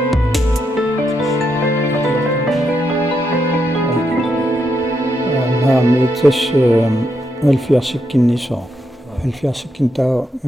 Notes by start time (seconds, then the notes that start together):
Already playing: C3 A3 B3 C4 A4 B4 C5
0.13 A2 C4 B4, kick
0.34 A1 A4, snare
0.56 closed hi-hat
0.77 D3 A3 F4 A4
0.98 D4 D5
1.19 A4 B4
1.41 A5
1.62 A3 C5
1.83 D4
1.94 D5
2.04 A4 B4
2.26 C5
2.47 E3 B3 D4 G#4 D5
2.68 D4 B4
2.90 G#4 D5
3.11 B4
3.32 B3 C5
3.53 D4 B4
3.75 G#4
3.96 E4
4.11 B3
4.15 C3 C4 E4 A4 B4
4.20 E4
4.24 A4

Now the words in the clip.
мос трissik ukiorlunnerا kingинери аа наами тас 70-сиккиннисоо 70-сиккин таа